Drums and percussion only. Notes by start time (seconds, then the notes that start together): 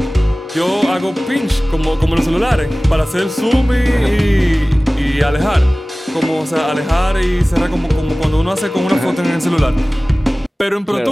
0.00 snare
0.15 ride
0.49 open hi-hat
0.67 snare
0.82 snare, ride
1.00 ride
1.16 snare, ride
1.35 snare
1.49 ride
1.83 ride
2.02 kick
2.17 snare, ride
2.37 snare
2.51 kick, ride
2.70 snare
2.84 kick, ride
3.19 ride
3.38 snare
3.51 snare, ride
3.71 snare
3.86 snare, ride
4.05 snare
4.19 kick, ride
4.39 snare
4.53 ride
4.72 kick
4.86 snare, ride
5.05 snare
5.21 kick, ride
5.40 snare
5.54 ride
5.89 open hi-hat
6.07 snare
6.21 snare, ride
6.40 ride
6.56 snare, ride
6.75 snare
6.89 ride
7.23 ride
7.41 kick
7.56 snare, ride
7.75 snare
7.90 kick, ride
8.08 snare
8.22 kick, ride
8.57 ride
8.76 snare
8.89 snare, ride
9.10 snare
9.24 snare, ride
9.43 snare
9.58 kick, ride
9.76 snare
9.92 ride
10.09 kick
10.26 snare, ride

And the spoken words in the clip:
Yo hago pinch como, como los celulares para hacer zoom y, y, y alejar. Como, o sea, alejar y cerrar como, como cuando uno hace con una foto en el celular. Pero en Pro Claro.